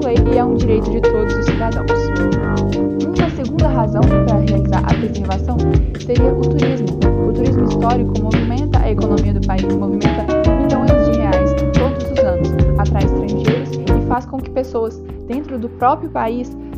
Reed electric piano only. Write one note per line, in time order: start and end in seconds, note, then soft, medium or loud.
0.00 0.19 D3 medium
0.00 0.19 C4 medium
0.00 0.19 F#4 medium
0.00 0.19 A#4 medium
0.15 1.62 G3 medium
0.15 1.62 D4 medium
0.15 1.63 F4 medium
0.19 0.26 A4 medium
0.26 1.67 A#4 loud
2.12 2.30 G3 medium
2.12 2.31 D4 medium
2.12 2.31 F4 medium
2.16 2.32 C5 medium
2.71 3.16 G3 medium
2.71 3.16 D4 medium
2.71 3.17 F4 medium
2.76 3.18 A#4 medium
3.57 3.95 C#3 medium
3.57 3.96 A#3 medium
3.57 3.97 E4 medium
3.61 3.98 D#5 medium
4.00 4.87 C3 loud
4.00 4.88 A3 loud
4.00 4.88 D#4 loud
4.04 4.11 C#5 medium
4.11 4.92 D5 loud
5.56 5.73 D#3 medium
5.56 5.74 C#4 medium
5.56 5.75 F4 medium
5.60 5.76 G4 medium
6.15 6.90 D3 medium
6.15 6.91 C4 medium
6.15 6.25 F4 medium
6.20 6.92 A#4 loud
6.25 6.95 F#4 medium
7.01 8.48 G3 medium
7.01 8.48 D4 medium
7.01 8.49 F4 medium
7.06 8.50 A#4 medium
8.98 9.16 G3 medium
8.98 9.17 D4 medium
8.98 9.18 F4 medium
9.03 9.18 A4 medium
9.59 10.02 G3 medium
9.59 10.03 D4 medium
9.59 10.04 F4 medium
9.63 10.04 A#4 medium
10.44 10.82 C#3 medium
10.44 10.82 A#3 medium
10.44 10.83 E4 medium
10.48 10.84 D#5 medium
10.87 11.74 C3 medium
10.87 11.74 A3 medium
10.87 11.75 D#4 medium
10.92 11.76 D4 loud
12.40 12.58 D#3 medium
12.40 12.59 C#4 medium
12.40 12.60 F4 medium
12.44 12.61 G4 medium
13.00 13.76 D3 medium
13.00 13.77 C4 medium
13.00 13.77 F#4 medium
13.05 13.78 A#4 loud
13.86 14.14 G3 medium
13.86 14.14 D4 medium
13.86 14.14 F4 medium
13.90 14.14 A#4 loud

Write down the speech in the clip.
lei e é um direito de todos os cidadãos. Uma segunda razão para realizar a preservação seria o turismo. O turismo histórico movimenta a economia do país, movimenta milhões de reais todos os anos, atrai estrangeiros e faz com que pessoas dentro do próprio país